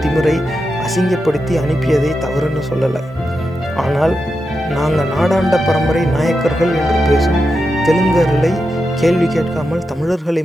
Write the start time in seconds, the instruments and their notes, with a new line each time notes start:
Already playing: bassoon F3, clarinet A4
0.02 double bass section C2, cello section C3, french horn section A3 F4, viola section A3 F4, flute F5, trumpet section A5, violin section A5, oboe A5
0.25 flute D5, violin section F5, trumpet section F5, oboe F5
0.46 double bass section A#1, cello section A#2, french horn section G3 G4, viola section G3 G4, bassoon G3, clarinet G4, flute G5, violin section A#5, trumpet section A#5, oboe A#5
0.68 flute F5, violin section A5, trumpet section A5, oboe A5
0.90 french horn section G3 G4, flute D5, violin section G5, trumpet section G5, oboe G5
1.12 flute D5, violin section F5, trumpet section F5, oboe F5
1.35 double bass section C2, timpani C3, cello section C3, french horn section G3 G4, viola section G3 G4, flute C5, oboe E5, trumpet section E5, violin section E5
2.71 flute A#4, violin section D5, trumpet section D5, oboe D5
2.93 flute C5, trumpet section E5, oboe E5, violin section E5
3.15 double bass section F1, timpani F2, cello section F2, bassoon F3, viola section A3 F4, french horn section A3 F4, clarinet A4, flute C5, oboe F5, trumpet section F5, violin section F5
3.37 double bass section F1, cello section F2, viola section A3 F4, flute C5, violin section E5, trumpet section E5, oboe E5
3.60 double bass section F1, cello section F2, bassoon G3, viola section A3 F4, clarinet C5, flute D5, trumpet section F5, violin section F5, oboe F5
3.82 double bass section F1, cello section F2, viola section A3 F4, flute E5, violin section G5, trumpet section G5, oboe G5
4.03 double bass section D2, cello section D2, bassoon F3, viola section A3 F4, clarinet A4, flute F5, violin section A5, trumpet section A5, oboe A5
4.26 cello section D2, double bass section D2, viola section A3 F4
4.47 cello section D2, double bass section D2, viola section A3 F4, flute E5, violin section G5, trumpet section G5, oboe G5
4.70 cello section D2, double bass section D2, viola section A3 F4, flute D5, violin section F5, trumpet section F5, oboe F5
4.91 double bass section G1, cello section G2, bassoon G3, french horn section A#3, viola section A#3 F4, clarinet G4, flute C5, violin section E5, trumpet section E5, oboe E5
5.14 double bass section G1, cello section G2, viola section A#3 F4, flute A#4, violin section D5, trumpet section D5, oboe D5
5.37 double bass section G1, cello section G2, viola section A#3 F4, clarinet A#4, flute D5, violin section G5, oboe G5, trumpet section G5
5.59 double bass section G1, cello section G2, viola section A#3 F4
5.81 double bass section C2, cello section C3, bassoon E3, viola section A#3 E4, french horn section E4, clarinet C5
6.03 double bass section C2, cello section C3, viola section A#3 E4
6.24 double bass section C2, cello section C3, bassoon E3, viola section A#3 E4, clarinet C5, flute C5, trumpet section E5, oboe E5, violin section E5
6.46 double bass section C2, cello section C3, viola section A#3 E4, flute D5, oboe F5, trumpet section F5, violin section F5
6.67 double bass section D2, cello section D3, bassoon F3, french horn section A3 F4, viola section A3 F4, clarinet A4, flute E5, violin section G5, trumpet section G5, oboe G5
7.33 flute F5, trumpet section A5, violin section A5, oboe A5
7.55 double bass section A#1, cello section A#2, bassoon G3, french horn section G3 D4, viola section G3 D4, clarinet G4, flute G5, violin section A#5, trumpet section A#5, oboe A#5
7.99 double bass section C2, cello section C3, bassoon E3, viola section G3 E4, french horn section E4, clarinet G4
8.21 flute E5, trumpet section G5, violin section G5, oboe G5
8.43 double bass section F1, cello section F2, bassoon F3, viola section A3 F4, french horn section A3 F4, clarinet A4, flute C5, violin section F5, trumpet section F5, oboe F5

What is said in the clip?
திமிரை அசிங்கப்படுத்தி அனுப்பியதை தவறுன்னு சொல்லலை. ஆனால் நாங்கள் நாடாண்ட பரம்பரை நாயக்கர்கள் என்று பேசும் தெலுங்கர்களை கேள்வி கேட்காமல் தமிழர்களை